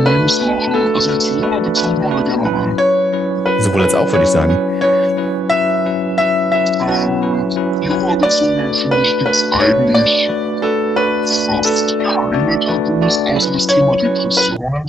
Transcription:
Already playing: tine electric piano A3 D4 F#4 A4 B4
0.06 tine electric piano A3 D4 F#4 B4, grand piano B4
0.40 tine electric piano A3 D4 F#4 B4
0.73 tine electric piano A3 D4 F#4 B4, grand piano A4
1.08 tine electric piano A3 D4 F#4 B4
1.42 tine electric piano A3 D4 F#4 B4
1.76 tine electric piano A3 D4 F#4 B4
2.10 tine electric piano A3 D4 F#4 B4
2.44 tine electric piano F#3 C#4 E4 B4
2.78 grand piano C#5
3.12 tine electric piano F#3 C#4 E4 B4
3.46 tine electric piano F#3 C#4 E4 B4, grand piano B4
3.79 tine electric piano F#3 C#4 E4 B4, grand piano B4
4.14 tine electric piano F#3 C#4 E4 B4, grand piano C#5
4.49 tine electric piano F#3 C#4 E4 B4
4.81 tine electric piano F#3 C#4 E4 B4, grand piano C#5
5.17 tine electric piano F#3 C#4 E4 B4
5.50 tine electric piano F#3 C#4 E4 B4, grand piano E5
5.85 tine electric piano F#3 C#4 E4 B4
6.18 tine electric piano F#3 C#4 E4 B4, grand piano E5
6.52 tine electric piano F#3 C#4 E4 B4, grand piano E5
6.88 tine electric piano F#3 C#4 E4 B4
7.22 tine electric piano F#3 C#4 E4 B4
7.56 tine electric piano F#3 C#4 E4 B4
7.90 tine electric piano F#3 C#4 E4 B4
8.23 tine electric piano A3 D4 F#4 B4, grand piano D5
8.58 tine electric piano A3 D4 F#4 A4
8.91 tine electric piano A3 D4 F#4 B4, grand piano B4
9.26 tine electric piano A3 D4 F#4 B4, grand piano B4
9.60 tine electric piano A3 D4 F#4 B4, grand piano C#5
9.94 tine electric piano A3 D4 F#4 B4, grand piano D5
10.28 tine electric piano A3 D4 F#4 B4
10.62 tine electric piano A3 D4 F#4 B4, grand piano A4
10.96 tine electric piano A3 D4 F#4 D5, grand piano B4
11.31 tine electric piano A3 D4 F#4 B4
11.64 tine electric piano A3 D4 F#4 B4, grand piano A4
11.99 tine electric piano A3 D4 F#4 D5
12.33 tine electric piano A3 D4 F#4 D5
12.67 tine electric piano A3 D4 F#4 B4 D5
13.01 tine electric piano A3 D4 F#4 D5 F#5
13.35 tine electric piano F#3 C#4 E4 A4 B5
13.43 tine electric piano B4
13.69 grand piano C#5
14.04 tine electric piano F#3 C#4 E4 B4
14.37 tine electric piano F#3 C#4 E4 B4, grand piano B4

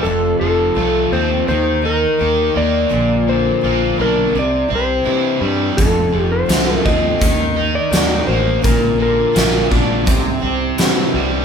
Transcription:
0.03 picked electric bass F1, overdriven electric guitar F2, twelve-string acoustic guitar F3 C4 F4 A4, electric slide guitar A4
0.40 picked electric bass F1, overdriven electric guitar F3 A3, electric slide guitar A4
0.75 picked electric bass C2, twelve-string acoustic guitar F3 C4 F4, overdriven electric guitar A3
0.79 twelve-string acoustic guitar A4
1.12 picked electric bass D#2, twelve-string acoustic guitar C4 F4 A4, electric slide guitar C5
1.48 picked electric bass D#2, twelve-string acoustic guitar D#3 G3 A#3 D#4 A#4, electric slide guitar C5
1.82 twelve-string acoustic guitar A#3 D#4 A#4
1.86 electric slide guitar A#4
2.17 picked electric bass D#2, overdriven electric guitar D#3 G4, twelve-string acoustic guitar G3 A#3 D#4 A#4
2.55 picked electric bass D#2, overdriven electric guitar A#3, electric slide guitar D5
2.89 picked electric bass A#1, twelve-string acoustic guitar A#2 D3 F3 A#3 D4 A#4
3.27 overdriven electric guitar D3 A#3, electric slide guitar C5
3.61 picked electric bass A#1, twelve-string acoustic guitar F3 A#3 D4 A#4, overdriven electric guitar F4
3.97 picked electric bass B1, twelve-string acoustic guitar A#3 D4 A#4
4.01 twelve-string acoustic guitar F3, electric slide guitar A#4
4.35 picked electric bass C2, twelve-string acoustic guitar C3 G3 C4 E4 G4, electric slide guitar D5
4.68 picked electric bass C2, twelve-string acoustic guitar E4 G4
4.72 twelve-string acoustic guitar C4, electric slide guitar C5
5.04 picked electric bass C3, overdriven electric guitar E3, twelve-string acoustic guitar G3 C4 E4 G4
5.41 picked electric bass G2, overdriven electric guitar G3
5.77 picked electric bass F1, overdriven electric guitar F2, twelve-string acoustic guitar F3 C4 F4 A4, electric slide guitar A4, kick, closed hi-hat
6.12 picked electric bass F1, overdriven electric guitar F3 A3
6.21 electric slide guitar G4
6.32 electric slide guitar C5
6.46 picked electric bass C2, twelve-string acoustic guitar F3 C4 F4 A4, overdriven electric guitar A3, closed hi-hat
6.50 snare
6.76 electric slide guitar A#4
6.85 picked electric bass D#2, twelve-string acoustic guitar C4 F4 A4, electric slide guitar D#5, kick
7.19 picked electric bass D#2, twelve-string acoustic guitar D#3 G3 A#3 D#4 A#4, kick, closed hi-hat
7.55 twelve-string acoustic guitar A#3 D#4 A#4
7.75 electric slide guitar D5
7.91 picked electric bass D#2, overdriven electric guitar D#3 G4, twelve-string acoustic guitar G3 A#3 D#4 A#4, snare, closed hi-hat
8.27 picked electric bass A1, overdriven electric guitar A#3, electric slide guitar C5
8.62 picked electric bass A#1, twelve-string acoustic guitar A#2 D3 F3 A#3 D4 A#4, electric slide guitar A#4, kick, closed hi-hat
8.98 overdriven electric guitar D3 A#3
9.02 electric slide guitar A#4
9.32 twelve-string acoustic guitar F3 A#3 D4 A#4, overdriven electric guitar F4, closed hi-hat
9.36 picked electric bass A#1, snare
9.70 picked electric bass A#1, twelve-string acoustic guitar F3 A#3 D4 A#4, kick
10.05 picked electric bass C2, twelve-string acoustic guitar C3 G3 C4 E4 C5, kick, closed hi-hat
10.40 picked electric bass C2, twelve-string acoustic guitar C4 E4 C5
10.78 picked electric bass C3, overdriven electric guitar E3, twelve-string acoustic guitar G3 C4 E4 C5, snare, closed hi-hat
11.13 picked electric bass C2, overdriven electric guitar G3

